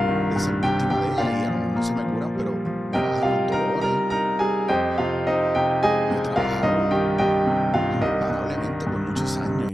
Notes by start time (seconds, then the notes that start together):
Already playing: C2 G2 F4 A#4 F5
0.09 D#3
0.36 G2
0.63 C3 G4 G5
0.90 G2 G4 G5
1.18 A#2 F4 D5 F5
1.48 F3
1.76 A#3
2.04 F3
2.35 G3
2.66 F3
2.93 C3 G4 A#4 D#5 G5
3.23 G3 F4 F5
3.52 D#4 A#4 A#5
3.81 G3 A#4 A#5
4.10 D#4 A#4 A#5
4.39 G3 G#4 G#5
4.68 F2 G4 C5 D#5 G5
4.98 C3 F4 F5
5.27 C4 D#4 D#5
5.55 C3 G4 G5
5.83 G#3 G#4 D#5 G#5
6.11 C3
6.36 C2 F4 A#4 F5
6.63 G2 D#4 D#5
6.91 D#3 G4 G5
7.18 G2 G4 D#5 G5
7.47 C3
7.74 G2 F4 F5
8.01 C2 D#4 G4 A#4 D#5
8.30 G2
8.57 D#3
8.87 G2
9.16 C3
9.46 G2